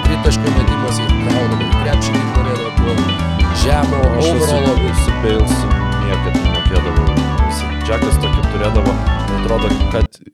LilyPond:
<<
  \new Staff \with { instrumentName = "Clean electric guitar" } { \time 4/4 \key a \mixolydian \tempo 4 = 143 e'8 e''8 e''16 cis''16 b'8 d''16 b'16 d''16 a'16 b'16 a'16 g'16 b'16 | a'16 g'16 b'16 cis''16 d''8 cis''16 e''16 cis''16 d''8 cis''8 b'16 cis''16 b'16 | d''16 e''16 cis''16 d''16 b'16 cis''16 a'16 b'16 d''16 b'8 cis''8 a'16 b'16 cis''16 | b'8 fis''16 d''16 b'16 fis'16 cis''16 b'8 d''16 b'16 cis''8 d''16 b'8 |
d''16 e''16 cis''16 d''16 b'16 cis''16 a'16 b'16 d''16 b'8 cis''8 a'16 b'16 cis''16 | a'8 e''16 cis''16 a'16 g'16 cis''16 b'8 d''16 b'16 cis''8 d''16 b'8 | }
  \new Staff \with { instrumentName = "Clean electric guitar" } { \time 4/4 \key a \mixolydian << { b16 d'8. fis'8 d'4 e'8 d'8 g8 | b16 d'8. fis'8 b16 d'8. e'8 d'8 g8 | <e g d' g'>8 g8 d'8 fis'8 b16 d'16 e'16 g'16 g8 d'8 | fis'8 a8 d'8 fis'8 d'8 fis'8 a8 d'8 |
<d b d' fis'>8 b8 d'8 e'8 b16 d'16 fis'8 b8 d'8 | g'8 g8 cis'8 a'8 e'16 fis'16 b4. | } \\ { a,4 d4. e,4. | a,4 d4. e,4. | e,1 | b,1 |
d,1 | a,2 g,4 g,8 fis,8 | } >> }
  \new Staff \with { instrumentName = "Fingered electric bass" } { \clef bass \time 4/4 \key a \mixolydian a,8 a,8. a,16 a,8 a,8 a,4. | a,8 a,4 a,8 r8 g,8 fis,8 e,8 | e,8 e,16 e,8. e,4.~ e,16 e,8 cis,16 | b,,8. b,,8. b,,4.~ b,,16 b,,16 r16 a,,16 |
d,8 d,16 d,8. d,4.~ d,16 d,8 bes,,16 | a,,8. a,,8. a,,8 g,,4~ g,,16 g,,16 r16 d,16 | }
  \new DrumStaff \with { instrumentName = "Drums" } \drummode { \time 4/4 <bd cymr>8 <bd cymr>8 <cymr sn>16 bd16 <bd cymr>8 cymr8 <bd cymr>8 <cymr sn>8 cymr8 | <bd cymr>8 <bd cymr>16 sn16 <cymr sn>16 sn16 <bd cymr>8 cymr8 <bd cymr>16 sn16 <cymr sn>8 cymr8 | <cymc bd>8 <bd cymr>16 bd16 <cymr sn>8 <bd cymr>8 cymr16 sn16 cymr8 <cymr sn>16 bd16 cymr16 bd16 | <bd cymr>8 cymr16 bd16 <cymr sn>8 <bd cymr>8 cymr8 cymr8 <cymr sn>16 bd16 cymr16 bd16 |
<bd cymr>8 <bd cymr>16 bd16 <cymr sn>8 <bd cymr>8 cymr8 cymr16 sn16 <cymr sn>16 bd16 cymr16 bd16 | <bd cymr>8 cymr16 bd16 <cymr sn>16 sn16 <bd cymr>16 sn16 cymr8 cymr16 sn16 <cymr sn>16 bd16 cymr16 bd16 | }
>>